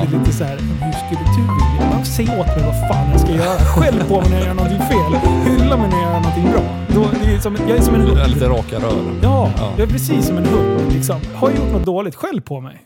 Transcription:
Already playing: C3
0.13 C3 A3 B3 G4
0.25 A2, kick, hi-hat pedal, ride
0.47 muted upright bass stroke, ride
0.58 D2, kick, ride
0.80 F#5, muted upright bass stroke
0.92 F2 G5, kick, hi-hat pedal, ride
1.13 A5, ride
1.25 G2 B5, kick, ride
1.49 C6
1.58 D2 A5, kick, hi-hat pedal, ride
1.78 D3 A3 C4 E4 F#5, snare, ride
1.82 G5
1.91 C2, kick, ride
2.25 B1 F5, kick, hi-hat pedal, ride
2.47 D#5, kick, ride
2.58 A1 D#5, kick, ride
2.62 E5
2.83 F5
2.91 C2 G5, kick, hi-hat pedal, ride
3.12 E3 A#3 D4 G4 G5, kick, ride
3.25 E2, kick, ride
3.58 D2, kick, hi-hat pedal, ride
3.80 snare
3.91 D#2 D#3 A3 C#4 G4, kick, ride
4.24 D#2, kick, hi-hat pedal, ride
4.58 D2 F5, kick, ride
4.79 G5, snare
4.91 E2 B5, kick, hi-hat pedal, ride
5.13 G#5, snare
5.22 F2 F3 C4 E4 G4, kick, ride
5.26 A5
5.46 C5
5.57 D2 E5, kick, hi-hat pedal, ride
5.80 A5
5.90 G2 B5, kick, ride
6.13 A5
6.23 E2 G5, kick, hi-hat pedal, ride
6.44 F3 B3 D4 G4 F5, snare
6.57 F2, kick, ride
6.89 D2, snare, hi-hat pedal
7.02 snare
7.11 muted upright bass stroke, snare
7.23 G1, kick, crash
7.45 muted upright bass stroke
7.56 B1 G2 E4, kick, snare, hi-hat pedal, ride
7.77 B2 E3 A3 B3 D4 G4, kick, crash
7.89 C#2
8.11 kick
8.23 D2, kick, snare, hi-hat pedal, ride
8.45 kick, ride
8.56 D#2, ride
8.77 muted upright bass stroke, snare
8.89 F2 F3 A#3 B3 D#4 G4, kick, hi-hat pedal, ride
9.22 G2, kick, ride
9.44 snare
9.56 A#2, kick, hi-hat pedal, ride
9.77 kick
9.89 C3, kick, ride
10.09 D#3 A#3 C4 D4 G4
10.22 F2 G2 D#4, kick, hi-hat pedal, ride
10.43 A#2 G4, snare, ride
10.55 G2
10.75 D#3 A#3 C4 D4 G4, snare, ride
10.89 C3, kick, hi-hat pedal, ride
11.12 ride
11.22 A2, kick, ride
11.42 G3 A3 C4 E4 A4, snare
11.55 C2, kick, hi-hat pedal, ride

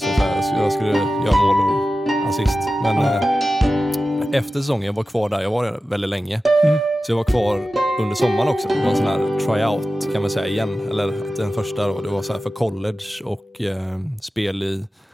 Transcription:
Already playing: D3 G4 F5
0.00 D4
0.16 G2, kick
0.20 G5
0.56 G4
0.92 D4 A#5
1.30 G2 D4 B5, kick
1.68 G4
2.06 D4 A#5
2.45 G2 G5, kick
2.67 A#5
2.84 G4 G5
3.04 F5
3.21 B3 G5
3.41 D4
3.61 G2 D3 B3 D4 G4, kick
6.45 D5
7.28 G#2 F#4, kick
7.73 F#4 C5
8.19 F#4 G4
8.63 G2
8.70 G4
8.74 D3
8.84 B3
8.94 D4
9.04 G4
10.02 G4
10.08 B4

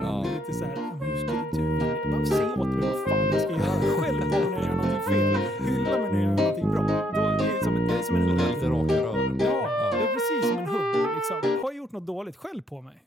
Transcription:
Already playing: C2
0.23 A3 C4 F4 A#4
0.49 A#1
0.76 A#3 D4 F4
1.01 D2 C5
1.28 A#3 D4 F4 A#4
1.52 D#2 A#4
1.80 A#3 D#4 G4
2.04 D2
2.31 A#3 D#4 G4 G#4
2.55 C2 G4
2.82 C4 D#4 G4
3.05 G#1 C5
3.32 C4 D#4 G4 A#4
3.47 C5
3.55 G1 A#4
3.82 A#3 D4 G4
4.06 D2
4.32 A#3 D4 G4
4.56 F1 A4
4.83 A3 C4 F4
5.07 G2 C5
5.34 A3 C4 F4 A#4
5.59 C2 A#4
5.85 G3 C4 D#4
6.10 G2
6.38 G3 C4 D#4
6.61 G#1 G#4
6.88 G#3 C4 D#4
7.12 G#1 D#5
7.39 G#3 C4 D#4 C5
7.61 A#1 A#4
7.89 A#3 D4 F4
8.11 F2
8.38 A#3 D4 F4
8.61 D#2
8.89 A#3 D#4 G4
9.12 C2 A#4
9.39 A#3 D#4 G4 A#4
9.65 D5
9.92 A#3 D4 F4 C5
10.16 A#4
10.42 A#3 D4 F4
10.54 F4
10.66 G4
10.93 A#3 D4 G4
11.05 A4
11.16 A4
11.42 A#3 D4 G4 A#4

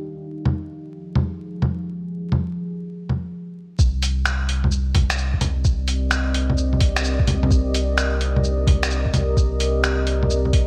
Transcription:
Already playing: D#4 G4 F5
0.07 F3 G#4
0.45 low bongo
1.15 low bongo
1.62 low bongo
2.32 low bongo
3.09 low bongo
3.79 C2 C4 G4 A#4 D5 D#5, kick, shaker
4.02 open hi-hat, shaker
4.25 finger snap, shaker
4.49 open hi-hat
4.64 low bongo
4.71 shaker
4.95 kick, open hi-hat, low bongo
5.10 finger snap, shaker
5.18 shaker
5.34 kick
5.41 open hi-hat, low bongo, shaker
5.64 kick, shaker
5.88 open hi-hat, shaker
6.11 finger snap, shaker
6.34 open hi-hat
6.50 low bongo
6.57 shaker
6.73 low bongo
6.81 kick, open hi-hat
6.97 finger snap, shaker
7.04 shaker
7.20 kick
7.27 open hi-hat, low bongo, shaker
7.43 low bongo
7.51 kick, shaker
7.74 open hi-hat, shaker
7.98 finger snap, shaker
8.21 open hi-hat
8.36 low bongo
8.44 shaker
8.67 kick, open hi-hat, low bongo
8.83 finger snap, shaker
8.91 shaker
9.06 kick
9.14 open hi-hat, low bongo, shaker
9.37 kick, shaker
9.60 open hi-hat, shaker
9.84 finger snap, shaker
10.07 open hi-hat
10.23 low bongo
10.30 shaker
10.45 low bongo
10.53 kick, open hi-hat

